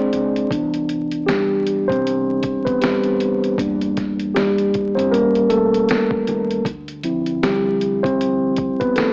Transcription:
Already playing: G#3 C4 D4 G#4 C5 D5
0.13 C#2, closed hi-hat
0.36 closed hi-hat
0.50 C2 E3 B3 D4, kick, closed hi-hat
0.74 closed hi-hat
0.89 closed hi-hat
1.11 closed hi-hat
1.26 G3 G4, snare, closed hi-hat
1.67 closed hi-hat
1.88 C2 C4 C5, kick
1.92 closed hi-hat
2.06 closed hi-hat
2.42 kick, closed hi-hat
2.65 B3 B4, kick, closed hi-hat
2.81 G3 G4, snare, closed hi-hat
3.04 closed hi-hat
3.20 closed hi-hat
3.44 closed hi-hat
3.58 E2 G3 A#3 D4, kick, closed hi-hat
3.81 closed hi-hat
3.97 kick, snare, closed hi-hat
4.19 closed hi-hat
4.34 G3 G4, snare, closed hi-hat
4.58 closed hi-hat
4.74 kick, closed hi-hat
4.95 E2 C4 C5, closed hi-hat
5.12 A1 G3 A#3 C#4 A#4, closed hi-hat
5.35 closed hi-hat
5.50 E1 A3 A4, closed hi-hat
5.74 closed hi-hat
5.89 snare, closed hi-hat
6.11 kick
6.27 D#2, closed hi-hat
6.51 closed hi-hat
6.65 D2, kick, closed hi-hat
6.88 closed hi-hat
7.04 F3 C4 E4, closed hi-hat
7.26 closed hi-hat
7.43 G3 G4, snare, closed hi-hat
7.81 closed hi-hat
8.03 D2 C4 C5, kick, closed hi-hat
8.21 closed hi-hat
8.57 kick, closed hi-hat
8.80 B3 B4, kick, closed hi-hat
8.96 A3 A4, snare, closed hi-hat

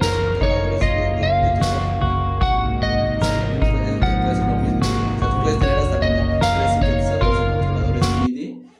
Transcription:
Already playing: C#3 A#3 F5
0.01 F#1 A#4, snare
0.41 F#1 D#4 C#5, kick
0.81 F#1 F4 D#5, kick, floor tom
1.22 F#1 F5
1.42 floor tom
1.61 F#1 F#4, snare
2.01 F#1 F#4, floor tom
2.41 G#1 C3 G#3 D#4 F#4 F#5, kick, floor tom
2.81 G#1 D#5
3.02 floor tom
3.21 G#1 A#4, snare
3.62 G#1 D#4, kick
4.02 G#1 F3 F#5, kick, floor tom
4.42 G#1
4.62 floor tom
4.82 G#1 F#4, snare
5.22 G#1 F#4, floor tom
5.61 F#1 C#3 F#4 C#5 F5, kick, floor tom
6.02 F#1 D#5
6.22 floor tom
6.41 F#1 A#4 F5, snare
6.82 F#1 D#4 C#5, kick
7.21 F#1 F4 A#4, kick, floor tom
7.61 F#1
7.81 floor tom
8.01 F#1 F#4, snare

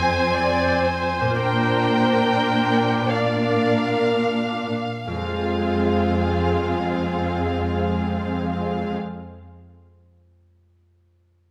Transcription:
Already playing: F2 G#3 C4 F4 C5 G#5
0.34 D5
0.87 C5
1.21 A#2
1.25 A#3
1.30 F4
1.35 D5
1.39 A#2 D4 A#4 G5
3.10 A#4 D5 F5
5.07 F2 G#3 C4 F4 G#4 F5
5.15 F3
5.22 G#3
5.28 F4
5.35 C5
5.43 F5

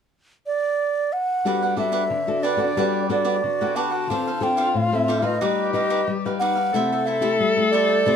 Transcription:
0.46 D5
1.13 F#5
1.45 G3 B3 D4 F#4 G4 A4 B4 F#5
1.62 G4 B4 F#5
1.76 B3 D4 F#4 G4 A4 B4 E5 F#5
1.92 D4 G4 B4 F#5
2.10 D3
2.27 B3 F#4 A4
2.43 D4 G4 B4 D5 F#5
2.57 B3 F#4 G4 A4 B4 F#5
2.77 G3 B3 D4 F#4 G4 A4 B4 F#5
3.09 B3 D4 F#4 G4 A4 B4 D5 F#5
3.25 D4 G4 B4 F#5
3.36 G4
3.43 D3 F#4
3.61 B3 F#4 G4 A4 B4 F#5
3.76 D4 G4 B4 F#5 A5
3.91 G4 B4 F#5
4.09 D3 C4 D4 F4 A4 C5 F5
4.27 A4 C5 F5
4.40 C4 D4 F4 A4 C5 F5 G5
4.57 D4 A4 C5 F5
4.74 A2 F5
4.92 C4 F4 A4 E5
5.08 D4 A4 C5 F5
5.22 D#4 F4 A4 B4 C5 D#5 F5
5.41 G3 D#4 G4 B4 F5
5.73 D#4 F4 G4 B4 D#5 F5
5.90 D#4 G4 B4 F5
6.08 G3
6.25 D#4 G4 B4 F5
6.39 D#4 G4 B4 F5 F#5
6.55 G4 B4 F5
6.73 C3 A3 E4 G4 A4 C5 E5
6.92 A4 C5 E5
7.06 E4 A4 C5 E5
7.21 A3 E4 G4 A4 C5 E5
7.40 G3
7.57 A3 E4 G4
7.72 E4 A4 C5 D5 E5
7.88 A4 C5 E5
8.06 C3 A3 E4 G4 A4 C5 E5

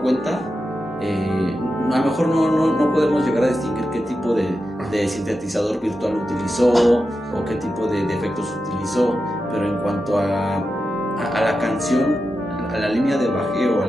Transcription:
Already playing: G#1 D#3 C4 G#4
0.10 D4
0.40 A1 D3 A3 C4 F#4
1.29 G4
1.58 D3 A3 C4 A4
2.17 C2 D#3 A3 C4 C5
2.77 G3
3.07 A#4
3.36 D2 D3 F#3 C4 A4
3.96 G2 D3 G3 A#3 A4
4.58 D3 G3 A#3 G4
5.51 G4
5.81 G2 D3 G3 A#3 A#4
6.12 D4
6.41 D#2 C3 A3
6.72 D3 G4
7.01 D2 D3 D4 A4
7.32 C4
7.61 G1 G3 A#3 A#4
7.92 D4
8.22 D#3 G3 C4 C5
8.81 A1 C4 A#4
9.11 A#4
9.40 A#1 D3 F3 A#3 D5
9.71 F3
10.01 G1 D3 A#3
10.31 A#4
10.61 F1 D#3 G3 C4 C5
10.91 F3
11.19 A#1 D3 F3 A#3 D5
11.50 A#3
11.78 D3 A#3 D#5
12.08 G3
12.37 F3 D4 D5
12.94 F1 D3 G#3 C4 D5
13.23 D3 G#3 C4
13.53 F1 D3 G#3 C4
13.82 D3 G#3 C4 A#4

